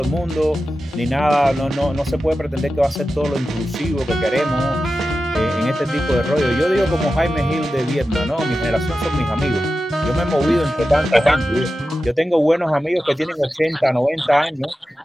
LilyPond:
<<
  \new Staff \with { instrumentName = "Tenor saxophone" } { \time 4/4 \key ees \dorian \tempo 4 = 119 r1 | r1 | ges'8 ees'4 f'4 ees'4 c'8~ | c'8 c'4 bes8 bes4. r8 |
bes'8 ges'4 aes'4 ges'4 ees'8~ | ees'8 ees'4 c'8 c'4. r8 | }
  \new Staff \with { instrumentName = "Clean electric guitar" } { \clef bass \time 4/4 \key ees \dorian ges8 ees8 f16 ees8 f8 ges8 ees16 c8 ees8 | c8 ees8 ges16 ees8 ges8 ges8 ees16 f8 ges8 | f8 ees8 ees16 f8 r16 ees8 des8 ees8 r16 f16 | f16 ges16 f16 ees8 c16 ees16 ges8 ees8 ges8 r16 ees8 |
f8 ees8 ees16 f8 r16 ees8 des8 ees8 r16 f16 | f16 ges16 f16 ees8 c16 ees16 ges8 ees8 ges8 r16 ees8 | }
  \new Staff \with { instrumentName = "Fingered electric bass" } { \clef bass \time 4/4 \key ees \dorian ees,8. ees,8. ees,16 r16 ees,8 r16 bes,,8 r16 ges,16 r16 | ees,8. ees,8. ees,16 r16 ees,8 r16 bes,,8 r16 ges,16 r16 | ees,16 r8 bes,,8 ees,4~ ees,16 ges,8 r8 ees16 r16 | ees,16 r16 ees,8 r16 c,16 ees,16 r16 c,16 r16 ges,16 r8 ees8 r16 |
ees,16 r8 bes,,8 ees,4~ ees,16 ges,8 r8 ees16 r16 | ees,16 r16 ees,8 r16 c,16 ees,16 r16 c,16 r16 ges,16 r8 ees8 r16 | }
  \new DrumStaff \with { instrumentName = "Drums" } \drummode { \time 4/4 <hh bd>16 bd16 <hh sn>16 hh16 hh8 hho8 hh8 <hh sn>16 sn16 hh16 sn16 <hh bd>16 <bd sn>16 | <hh bd>16 bd16 hh8 hh8 hho16 hh16 <hh bd>16 sn16 <hh sn>16 <hh sn>16 hh16 sn16 <hh bd>16 <hh bd sn>16 | <hh bd>16 <hh sn>16 <hh sn>16 hh16 hh16 hh16 <hho bd>16 <hh sn>16 <hh bd>16 hh16 <hh bd>16 <hh sn>16 hh16 <hh sn>16 hho16 bd16 | <hh bd sn>16 <hh sn>16 <hh sn>16 sn16 hh16 <hh sn>16 <hho bd>16 <hh sn>16 <hh bd>16 <hh bd>16 <hh bd>16 <hh sn>16 <hh sn>16 <hh sn>16 <hh sn>16 <hh bd>16 |
<hh bd>16 hh16 <hh sn>16 <hh sn>16 hh16 hh16 <hho bd>16 <hh sn>16 <hh bd sn>16 hh16 <hh bd sn>16 <hh sn>16 hh16 hh16 hho16 <bd sn>16 | <hh bd sn>16 <hh sn>16 <hh sn>8 hh16 <hh sn>16 <hho bd>16 <hh sn>16 <hh bd>16 <hh bd>16 <hh bd>16 <hh sn>16 hh16 hh16 hh16 <hh bd>16 | }
>>